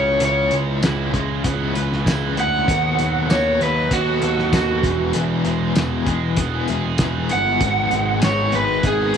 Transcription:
Already playing: picked electric bass C#2, overdriven electric guitar C#3 G#3 C#4 E4 C#5
0.20 picked electric bass C#2, overdriven electric guitar C#3 G#3 C#4 E4, closed hi-hat
0.25 overdriven electric guitar C#5
0.51 picked electric bass C#2, distorted electric guitar G#3, closed hi-hat
0.66 overdriven electric guitar G#3 C#4 E4
0.81 picked electric bass C#2, overdriven electric guitar C#3 G#3 C#4 E4, snare, closed hi-hat, tambourine
1.13 picked electric bass C#2, overdriven electric guitar C#3 G#3 C#4 E4, kick, closed hi-hat
1.30 muted overdriven electric guitar stroke
1.44 picked electric bass C#2, distorted electric guitar B3, kick, closed hi-hat
1.60 overdriven electric guitar G#3 C#4 E4
1.74 picked electric bass C#2, overdriven electric guitar C#3 G#3 C#4, distorted electric guitar B4, closed hi-hat
1.78 overdriven electric guitar E4
1.92 muted overdriven electric guitar stroke, snare
2.05 picked electric bass C#2, overdriven electric guitar C#3 G#3, distorted electric guitar E4, kick, snare, closed hi-hat, tambourine
2.10 overdriven electric guitar C#4 E4
2.21 overdriven electric guitar G#3 C#4 E4
2.36 picked electric bass D2, overdriven electric guitar C#3 G#3 C#4 E4 F#5, distorted electric guitar B3, closed hi-hat
2.68 picked electric bass D#2, overdriven electric guitar D#3 F#3 B3 F#4 A4, kick, closed hi-hat
2.98 picked electric bass D#2, distorted electric guitar F#3, closed hi-hat
3.14 overdriven electric guitar B3 F#4 A4
3.28 picked electric bass D#2, overdriven electric guitar D#3 F#3 B3 F#4 A4 C#5, snare, closed hi-hat, tambourine
3.59 picked electric bass D#2, overdriven electric guitar F#3 B3 F#4 A4 B4, closed hi-hat
3.75 muted overdriven electric guitar stroke
3.91 picked electric bass D#2, distorted electric guitar B3, overdriven electric guitar F#4, kick, closed hi-hat
4.06 overdriven electric guitar B3 F#4 A4
4.22 picked electric bass D#2, overdriven electric guitar F#3 B3 F#4 A4, closed hi-hat
4.38 muted overdriven electric guitar stroke, snare
4.52 picked electric bass D#2, overdriven electric guitar D#3 F#3 B3 F#4 A4, kick, snare, closed hi-hat, tambourine
4.67 overdriven electric guitar B3 F#4 A4
4.81 picked electric bass E1, distorted electric guitar E2, overdriven electric guitar E3 G#3 B3 E4 G#4, kick, closed hi-hat
5.13 picked electric bass E1, distorted electric guitar E2, overdriven electric guitar E3 G#3 B3 E4 G#4, closed hi-hat
5.45 picked electric bass E1, distorted electric guitar G#3, closed hi-hat
5.60 overdriven electric guitar B3 E4 G#4
5.75 picked electric bass E1, overdriven electric guitar E3 G#3 B3 E4 G#4, snare, closed hi-hat, tambourine
6.06 picked electric bass E1, overdriven electric guitar G#3 B3 E4 G#4, kick, closed hi-hat
6.22 muted overdriven electric guitar stroke
6.36 picked electric bass E1, distorted electric guitar B3, kick, closed hi-hat
6.53 overdriven electric guitar B3 E4 G#4
6.68 picked electric bass E1, overdriven electric guitar G#3 B3 E4, closed hi-hat
6.72 overdriven electric guitar G#4
6.86 muted overdriven electric guitar stroke
6.98 picked electric bass E1, overdriven electric guitar E3 G#3 B3, kick, snare, closed hi-hat, tambourine
7.03 overdriven electric guitar E4 G#4
7.16 overdriven electric guitar B3 E4 G#4
7.29 picked electric bass G1, overdriven electric guitar G#3 B3 F#5, closed hi-hat
7.34 overdriven electric guitar E4 G#4
7.61 picked electric bass G#1, overdriven electric guitar G#2 D#3 G#3 B3, string machine D#3 G#3 B3 G#4, kick, closed hi-hat
7.65 overdriven electric guitar D#4 G#4
7.91 picked electric bass G#1, distorted electric guitar G#3, closed hi-hat
8.08 overdriven electric guitar G#3 B3 D#4 G#4
8.22 picked electric bass G#1, overdriven electric guitar G#2 D#3 G#3 B3 D#4 G#4 C#5, snare, closed hi-hat, tambourine
8.52 picked electric bass G#1, overdriven electric guitar G#3 B3 D#4 G#4 B4, closed hi-hat
8.69 muted overdriven electric guitar stroke
8.83 picked electric bass G#1, distorted electric guitar B3, overdriven electric guitar G#4, kick, closed hi-hat
8.99 overdriven electric guitar G#3 B3 D#4 G#4
9.14 distorted electric guitar G#4, closed hi-hat

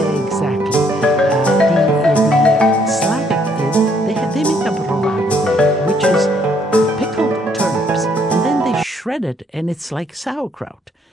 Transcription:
Already playing: kora G2 A3 G4 A4 B4
0.03 kora D5
0.15 shaker
0.31 kora G2
0.60 kora B4
0.72 kora D3, shaker
0.89 kora D5
1.01 kora D3, balafon D5, shaker
1.18 kora C#5, balafon C#5
1.30 kora A4, shaker
1.45 kora G3, balafon B4, shaker
1.59 kora B4, balafon E5
1.76 balafon D5
1.88 kora D3
2.04 balafon E5
2.16 kora A2, shaker
2.31 kora E5, balafon F#5, shaker
2.45 balafon E5, shaker
2.59 kora A2, balafon G5, shaker
2.73 shaker
2.88 kora C#5, shaker
3.01 kora E3, shaker
3.17 kora E5
3.30 kora E3
3.44 kora D5, shaker
3.58 kora B4, shaker
3.73 kora A3, shaker
3.87 kora C#5, shaker
4.16 kora E3, shaker
4.31 shaker
4.44 kora G2, shaker
4.61 kora F#5
4.73 shaker
4.89 kora G2
5.03 balafon G4
5.18 kora B4
5.31 kora D3, shaker
5.46 balafon B4, kora E5
5.59 kora D3, balafon D5, shaker
5.87 kora A4, shaker
6.03 kora G3 B4, balafon C#5, shaker
6.14 balafon B4, kora E5
6.44 kora D3
6.72 kora A2 A5, balafon A4, shaker
6.88 kora G5
7.02 kora F#5, shaker
7.17 kora A2 E5
7.31 kora D5
7.46 kora C#5
7.58 kora E3 B4, shaker
7.75 kora A4
7.87 kora E3 C#5, shaker
8.04 kora B4
8.16 kora A4, shaker
8.31 kora A3 G4, shaker
8.45 kora F#4
8.60 kora E4
8.73 kora E3 F#4

